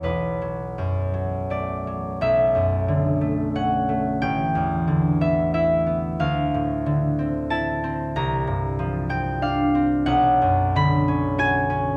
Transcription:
<<
  \new Staff \with { instrumentName = "Harp" } { \time 3/4 \key a \major \tempo 4 = 91 b'2 d''4 | e''2 fis''4 | g''4. e''8 e''4 | f''2 a''4 |
bes''4. g''8 f''4 | fis''4 b''4 gis''4 | }
  \new Staff \with { instrumentName = "Harp" } { \clef bass \time 3/4 \key a \major <b,, b>8 fis8 fis,8 fis8 a8 fis8 | b,,8 fis,8 d8 a8 cis'8 a8 | a,,8 e,8 d8 b8 e'8 b8 | d,8 a,8 d8 c'8 e'8 c'8 |
c,8 g,8 f8 c'8 d'8 c'8 | b,,8 fis,8 d8 cis'8 fis'8 cis'8 | }
>>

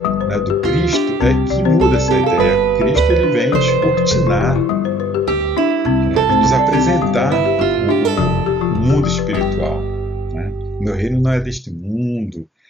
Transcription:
<<
  \new Staff \with { instrumentName = "Balafon" } { \time 4/4 \key g \mixolydian \tempo 4 = 104 << { b'16 c''16 b'8 g'8 e''8. r16 d''16 c''8 d''8 f''16~ | f''16 r8 e''16 d''16 c''16 b'16 c''16 a'16 b'16 c''16 b'16 a'16 f'16 g'16 e'16~ | e'16 c''16 b'8 g'8 e''8. r8 c''8 d''8 f''16~ | f''16 c''16 b'8 g'8 e''8. r16 g'16 f'8 g'8 b'16~ |
b'16 r2. r8. | } \\ { g8 r16 g'8 r16 d'8 c'8 r16 c'8 r16 c'8 | g8 r16 g'8 r16 d'8 f8 r16 f8 r16 f8 | g8 r16 g'8 r16 d'8 c'8 r16 c'8 r16 c'8 | g8 r16 g'8 r16 d'8 f8 r16 f8 r16 f8 |
<g g' g''>1 | } >> }
  \new Staff \with { instrumentName = "Steel-string acoustic guitar" } { \time 4/4 \key g \mixolydian r4 f'8 g'4. a'8 g'16 a'16 | b'4 b'4 c''4. r8 | r4 g'8 e'4 a'4 g'8~ | g'8 e'8 f'8 g'16 a'4.~ a'16 r8 |
g'1 | }
  \new Staff \with { instrumentName = "Upright bass" } { \clef bass \time 4/4 \key g \mixolydian g,,4 d,8 r8 c,8 c,8 c,4 | g,,4 d,8 r8 f,,8 f,,8 f,,4 | g,,4 d,8 r8 c,8 c,8 c,4 | g,,4 g,,8 r8 f,,8 f,,8 f,,4 |
g,,1 | }
>>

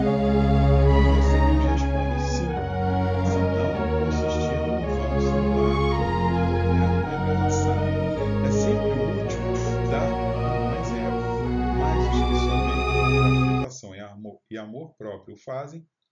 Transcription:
<<
  \new Staff \with { instrumentName = "Violin section" } { \time 6/8 \key fis \major \tempo 4. = 54 eis''4 b''8 ais''8 gis''4 | fis''8. eis''16 dis''8 cis''8 dis''4 | cis''4 cis'''8 ais''8 gis''4 | fis''4 dis''8 cis''8 dis''4 |
cis''4 r2 | fis''8 ais''16 b''16 d'''8 dis'''4. | }
  \new Staff \with { instrumentName = "Viola section" } { \time 6/8 \key fis \major <gis gis'>4. dis'8 cis'8 b8 | ais'2. | gis'4. ais'4.~ | ais'4. gis'4. |
fis'8 ais'8 cis''8 dis''8 cis''8 ais'8 | fis'4. gis'4. | }
  \new Staff \with { instrumentName = "Violin section" } { \time 6/8 \key fis \major << { <gis' cis''>2~ <gis' cis''>8. r16 | ais'4. fis'4. | gis'2. | ais'2. |
ais'2. | gis'4. gis'4. | } \\ { r2. | cis'4. fis'4. | eis'2. | dis'4. cis'4. |
fis'2. | fis'2. | } >> }
  \new Staff \with { instrumentName = "Cello section" } { \clef bass \time 6/8 \key fis \major cis2~ cis8. r16 | fis,4. dis,4. | cis,4. eis,4. | fis,4. gis,4. |
ais,2. | b,4. bis,4. | }
  \new Staff \with { instrumentName = "Double bass section" } { \clef bass \time 6/8 \key fis \major cis,2~ cis,8. r16 | fis,,4. dis,4. | cis,4. eis,,4. | fis,,4. gis,,4. |
ais,,2. | b,,4. bis,,4. | }
>>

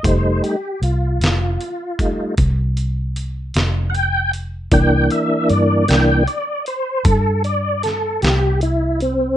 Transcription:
<<
  \new Staff \with { instrumentName = "Tonewheel organ" } { \time 12/8 \key c \mixolydian \tempo 4. = 51 c''8 g'8 f'2 r2 <fis'' g''>8 r8 | g''8 e''8 d''8 g''8 d''8 c''8 a'8 d''8 a'8 g'8 e'8 c'8 | }
  \new Staff \with { instrumentName = "Tonewheel organ" } { \time 12/8 \key c \mixolydian <g a ees'>8 r2 <g a ees'>8 r2. | <e bes d'>4. <e bes d'>8 r1 | }
  \new Staff \with { instrumentName = "Fingered electric bass" } { \clef bass \time 12/8 \key c \mixolydian f,,8 r8 c,8 f,,8 r4 c,4. f,,4. | c,8 r8 g,8 c,8 r4 g,4. c,4. | }
  \new DrumStaff \with { instrumentName = "Drums" } \drummode { \time 12/8 <hh bd>8 hh8 hh8 <hh sn>8 hh8 <hh bd>8 <hh bd>8 hh8 hh8 <hh sn>8 hh8 hh8 | <hh bd>8 hh8 hh8 <hh sn>8 hh8 hh8 <hh bd>8 hh8 <hh sn>8 <hh sn>8 hh8 hh8 | }
>>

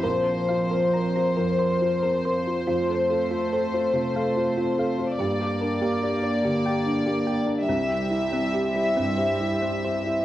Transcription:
<<
  \new Staff \with { instrumentName = "Violin section" } { \time 6/8 \key f \major \tempo 4. = 47 c''2.~ | c''2. | d''2. | e''2. | }
  \new Staff \with { instrumentName = "Synth pluck" } { \time 6/8 \key f \major bes'16 r16 f''16 bes'16 bes''16 bes''16 bes'16 c'''16 r16 bes'16 c'''16 r16 | f'16 r16 a'16 f'16 c''16 c''16 f'16 f''16 r16 f'16 f''16 r16 | g'16 r16 bes'16 g'16 d''16 d''16 g'16 g''16 r16 g'16 g''16 r16 | c'16 r16 e'16 c'16 g'16 g'16 c'16 c''16 r16 c'16 c''16 r16 | }
  \new Staff \with { instrumentName = "Analog synth pad" } { \time 6/8 \key f \major << { <c' bes'>2. | <c' a'>2. | <d' bes'>2. | <e' c''>2. | } \\ { f'2.~ | f'2. | g'2.~ | g'2. | } >> }
  \new Staff \with { instrumentName = "Felt piano" } { \time 6/8 \key f \major bes,,16 bes'16 f'16 c'16 bes'16 f'16 f,16 bes'16 f'16 c'16 bes'16 f'16 | f,16 a'16 f'16 c'16 a'16 f'16 c16 a'16 f'16 c'16 a'16 f'16 | g,16 g'16 d'16 bes16 g'16 d'16 d16 g'16 d'16 bes16 g'16 d'16 | c,16 g'16 e'16 c'16 g'16 e'16 g,16 g'16 e'16 c'16 g'16 e'16 | }
  \new Staff \with { instrumentName = "Cello" } { \clef bass \time 6/8 \key f \major f2~ f8. r16 | a2. | bes2. | g2. | }
>>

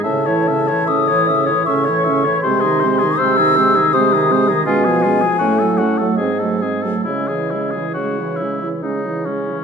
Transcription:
<<
  \new Staff \with { instrumentName = "Flute" } { \time 3/4 \key cis \minor \tempo 4 = 77 a''4 dis'''4 cis'''4 | bis''4 e'''4 dis'''4 | gis''4. fis''8 dis''8 r8 | dis''4 cis''4 r4 | }
  \new Staff \with { instrumentName = "Oboe" } { \time 3/4 \key cis \minor e''16 cis''16 e''16 cis''16 e''16 cis''16 e''16 cis''16 e''16 cis''16 e''16 cis''16 | bis'16 gis'16 bis'16 gis'16 bis'16 gis'16 bis'16 gis'16 bis'16 gis'16 bis'16 gis'16 | eis'16 gis'16 eis'16 gis'16 fis'16 a'16 fis'16 a'16 gis'16 a'16 gis'16 a'16 | e'16 gis'16 e'16 gis'16 fis'8 e'8 dis'8 cis'8 | }
  \new Staff \with { instrumentName = "Clarinet" } { \time 3/4 \key cis \minor cis'16 e'16 cis'16 e'16 cis'16 e'16 cis'16 e'16 cis'16 e'16 cis'16 e'16 | bis16 dis'16 bis16 dis'16 bis16 dis'16 bis16 dis'16 bis16 dis'16 bis16 dis'16 | cis'16 b16 cis'16 b16 cis'16 a16 cis'16 a16 bis16 a16 bis16 a16 | cis'16 e'16 cis'16 e'16 cis'16 e'16 cis'16 e'16 cis'16 e'16 cis'16 e'16 | }
  \new Staff \with { instrumentName = "French horn" } { \clef bass \time 3/4 \key cis \minor cis16 e16 cis16 e16 cis16 e16 cis16 e16 cis16 e16 cis16 e16 | gis16 dis16 gis16 dis16 gis16 dis16 gis16 dis16 gis16 dis16 gis16 dis16 | gis16 eis16 gis16 eis16 a16 fis16 a16 fis16 gis16 fis16 gis16 fis16 | gis16 e16 gis16 e16 gis16 e16 gis16 e16 gis16 e16 gis16 e16 | }
  \new Staff \with { instrumentName = "Bassoon" } { \clef bass \time 3/4 \key cis \minor a,4 a,4 a,4 | bis,4 bis,4 bis,4 | b,4 a,4 gis,4 | cis4 cis4 cis4 | }
>>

